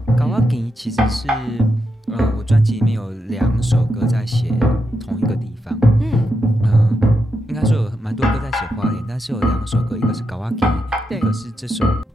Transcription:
0.07 taiko low-mid, taiko high
0.26 taiko high
0.38 taiko low-mid, taiko high
0.86 taiko high
0.98 taiko rim, taiko, taiko high
1.29 taiko rim
1.47 taiko high
1.59 taiko mid, taiko high
2.08 taiko high
2.19 taiko, taiko high
2.50 taiko mid, taiko high
2.69 taiko high
2.81 taiko mid, taiko high
3.30 taiko high
3.41 taiko, taiko low-mid, taiko high
3.60 taiko low-mid
3.72 taiko low-mid
3.90 taiko high
4.01 taiko low-mid, taiko high
4.32 taiko low-mid
4.50 taiko low-mid, taiko high
4.62 taiko, taiko low-mid, taiko high
4.93 taiko high
5.11 taiko high
5.22 taiko low-mid, taiko high
5.71 taiko high
5.82 taiko, taiko low-mid, taiko mid, taiko high
6.13 taiko low-mid, taiko mid
6.31 taiko high
6.42 taiko low-mid, taiko mid, taiko high
6.60 taiko low-mid, taiko mid
6.72 taiko low-mid, taiko mid
6.91 taiko high
7.01 taiko, taiko low-mid, taiko mid, taiko high
7.33 taiko high
7.51 taiko high
7.62 taiko low-mid, taiko mid, taiko high
8.11 taiko high
8.22 taiko rim, taiko, taiko high, high woodblock
8.53 taiko rim
8.71 taiko high
8.82 taiko low-mid, taiko high, high woodblock
9.31 taiko high
9.42 taiko, taiko high, high woodblock
9.72 taiko low-mid, taiko high, high woodblock
9.91 taiko high
10.02 taiko low-mid, taiko high, high woodblock
10.51 taiko high
10.62 taiko rim, taiko, taiko high, high woodblock
10.92 taiko rim
11.10 taiko high
11.21 taiko mid, taiko high, high woodblock
11.70 taiko high
11.81 taiko, taiko high, high woodblock

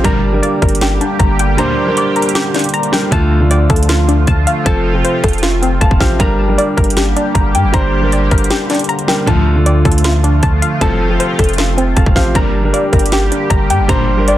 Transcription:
0.04 G1 D2 A#2 D3 G3 A#3 D4 G4 A#4 A#5, kick, closed hi-hat
0.33 G3 D4 A#4
0.43 D5, closed hi-hat
0.62 G1 A#4, kick, closed hi-hat
0.69 closed hi-hat
0.75 closed hi-hat
0.81 G4, snare, closed hi-hat
1.01 D4, closed hi-hat
1.19 G1 A#5, kick, closed hi-hat
1.39 G5, closed hi-hat
1.57 D2 A#2 G3 D4 C5 A#5, closed hi-hat
1.86 G3 D4 A#4
1.97 D5, closed hi-hat
2.16 A#4, closed hi-hat
2.22 closed hi-hat
2.29 closed hi-hat
2.35 G4, snare, closed hi-hat
2.54 D4, snare, closed hi-hat
2.59 closed hi-hat
2.64 closed hi-hat
2.69 closed hi-hat
2.74 A#5, closed hi-hat
2.83 closed hi-hat
2.92 G3 D4 A#4 G5, snare
3.11 D2 D3 F3 A3 F4 A5, kick, closed hi-hat
3.40 D3 A3 F4
3.51 D5, closed hi-hat
3.70 D2 A4, kick, closed hi-hat
3.76 closed hi-hat
3.83 closed hi-hat
3.89 F4, snare, closed hi-hat
4.08 D4, closed hi-hat
4.27 D2 A5, kick, closed hi-hat
4.47 F5, closed hi-hat
4.65 F1 C3 F3 C4 A4 A5, kick, closed hi-hat
4.94 F3 C4 A4
5.04 C5, closed hi-hat
5.24 F1 A4, kick, closed hi-hat
5.28 closed hi-hat
5.33 closed hi-hat
5.38 closed hi-hat
5.43 F4, snare, closed hi-hat
5.62 C4 G5, closed hi-hat
5.81 F1 F5 A5, kick, closed hi-hat
5.91 F1, kick
6.00 A1 F3 C4 G4 C5 F5, kick, snare
6.19 G1 D3 G3 A#3 D4 G4 A#4 A#5, kick, closed hi-hat
6.48 G3 D4 A#4
6.58 D5, closed hi-hat
6.77 G1 A#4, kick, closed hi-hat
6.84 closed hi-hat
6.90 closed hi-hat
6.97 G4, snare, closed hi-hat
7.16 D4, closed hi-hat
7.35 G1 A#5, kick, closed hi-hat
7.54 G2 G5, closed hi-hat
7.64 G1
7.72 G1 G3 D4 C5 A#5, kick, closed hi-hat
8.02 G3 D4 A#4
8.12 D5, closed hi-hat
8.31 G1 A#4, kick, closed hi-hat
8.38 closed hi-hat
8.44 closed hi-hat
8.50 G4, snare, closed hi-hat
8.70 D4, snare, closed hi-hat
8.75 closed hi-hat
8.79 closed hi-hat
8.84 closed hi-hat
8.89 A#5, closed hi-hat
8.99 closed hi-hat
9.07 G3 D4 A#4 G5, snare
9.26 D2 A2 D3 F3 A3 F4 A5, kick, closed hi-hat
9.56 D3 A3 F4
9.66 D5, closed hi-hat
9.85 D2 A4, kick, closed hi-hat
9.92 closed hi-hat
9.98 closed hi-hat
10.04 F4, snare, closed hi-hat
10.24 D4, closed hi-hat
10.43 D2 A5, kick, closed hi-hat
10.62 F5, closed hi-hat
10.80 F1 C2 A2 C3 F3 C4 A4 A5, kick, closed hi-hat
11.09 F3 C4 A4
11.20 C5, closed hi-hat
11.39 F1 A4, kick, closed hi-hat
11.44 closed hi-hat
11.49 closed hi-hat
11.53 closed hi-hat
11.58 F4, snare, closed hi-hat
11.77 C4 G5, closed hi-hat
11.96 F1 F5 A5, kick, closed hi-hat
12.06 F1, kick
12.15 A1 F3 C4 G4 C5 F5, kick, snare
12.34 G1 D2 A#2 D3 G3 A#3 D4 G4 A#4 A#5, kick, closed hi-hat
12.63 G3 D4 A#4
12.73 D5, closed hi-hat
12.92 G1 A#4, kick, closed hi-hat
12.99 closed hi-hat
13.06 closed hi-hat
13.12 G4, snare, closed hi-hat
13.32 D4, closed hi-hat
13.50 G1 A#5, kick, closed hi-hat
13.70 G2 G5, closed hi-hat
13.79 G1
13.88 G1 D2 A#2 G3 D4 C5 A#5, kick, closed hi-hat
14.17 G3 D4 A#4
14.28 D5, closed hi-hat

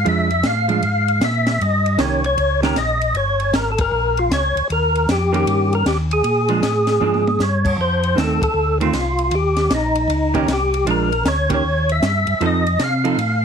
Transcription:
0.05 F2 F3 G#3 D4 E5, ride
0.31 ride
0.43 A2 F5, snare, hi-hat pedal, ride
0.68 F3 G#3 D4, ride
0.83 G#2, ride
1.08 ride
1.21 A#2 E5, snare, hi-hat pedal, ride
1.46 snare, ride
1.60 G2 D#5, ride
1.86 ride
1.98 C2 D#3 A#3 C#4 G4 C#5, snare, hi-hat pedal, ride
2.24 C#5, ride
2.38 C#2, ride
2.62 D#3 A#3 C#4 G4 A#4, snare, ride
2.75 A#1 D#5, snare, hi-hat pedal, ride
3.01 ride
3.14 G1 C#5, ride
3.40 ride
3.53 G#1 A#4, snare, hi-hat pedal, ride
3.72 A4
3.78 A#4, kick, ride
3.92 A#1
4.17 F4, ride
4.30 C#2 C#5, snare, hi-hat pedal, ride
4.55 C#2, ride
4.69 D#2 A#4, ride
4.95 ride
5.08 F2 G4, snare, hi-hat pedal, ride
5.32 D#3 A#3 C#4 G4, ride
5.46 G2, ride
5.73 A#4, ride
5.85 D#2 G4, snare, hi-hat pedal, ride
6.11 G#4, ride
6.24 A#2, ride
6.49 F3 G#3 D4, ride
6.62 A2, snare, hi-hat pedal, ride
6.87 snare, ride
7.00 G#2 F3 G#3 D4, high tom
7.14 high tom
7.27 high tom
7.39 G2 C#5, snare, hi-hat pedal
7.65 kick, crash
7.78 F2 C5
8.03 ride
8.15 D#2 D#3 A3 C4, snare, hi-hat pedal, ride
8.20 A4
8.41 D#2 A4, kick, ride
8.54 D2
8.80 D#3 A3 C4 F4, ride
8.93 C2, snare, hi-hat pedal, ride
9.19 ride
9.31 D#2, ride
9.35 G4
9.56 snare, ride
9.70 A#1, snare, hi-hat pedal, ride
9.75 D#4
9.95 ride
10.08 C#2, ride
10.34 D#3 A#3 C#4 G4, kick, ride
10.47 C2, snare, hi-hat pedal, ride
10.53 G4
10.74 ride
10.85 A#1 F3 G#3 D4, ride
10.91 A#4
11.12 ride
11.24 D2, snare, hi-hat pedal, ride
11.28 C#5
11.49 D#3 A#3 C#4 G4, kick, ride
11.54 C#5
11.63 D#2
11.89 E5, ride
12.02 G2, snare, hi-hat pedal, ride
12.27 G2, ride
12.40 F2 F3 C4 D#4 A4, ride
12.46 D#5
12.67 ride
12.79 C3, snare, hi-hat pedal, ride
12.84 F5
13.04 F3 C4 D#4 A4, ride
13.17 A2, ride

